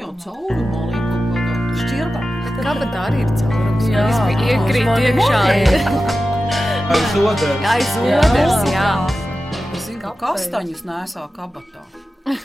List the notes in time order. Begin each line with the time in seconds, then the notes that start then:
0.50 A#1 A#2
0.93 D4
1.36 F4
1.80 A#3
2.22 F4
2.65 A#3
3.08 A1 D2
3.51 A3
3.94 C4
4.37 D3
4.80 C4
5.23 D3
5.65 G1 G2 G3 D4 F4 A#4 F5, kick, closed hi-hat
6.08 A#3, closed hi-hat
6.50 D4 E5, closed hi-hat
6.94 G3, cross-stick, closed hi-hat
7.37 D4, closed hi-hat
7.80 G3 F5, closed hi-hat
8.22 F1 F2 F3 C4 F4 A4, kick, closed hi-hat
8.66 A3 D5, closed hi-hat
9.08 C4, kick, closed hi-hat
9.51 F3 C5, snare
9.73 snare
9.94 C4
10.16 mid tom
10.37 F3, mid tom
10.59 floor tom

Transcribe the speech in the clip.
jau caurumā, liek kaut kādā tur. Šķirvā. Bet kabatā arī ir caurums. Jā, viss bija iekrīt iekšā. Aiz oderes. Aiz oderes, jā. Es zinu, ka kastaņus nesā kabatā.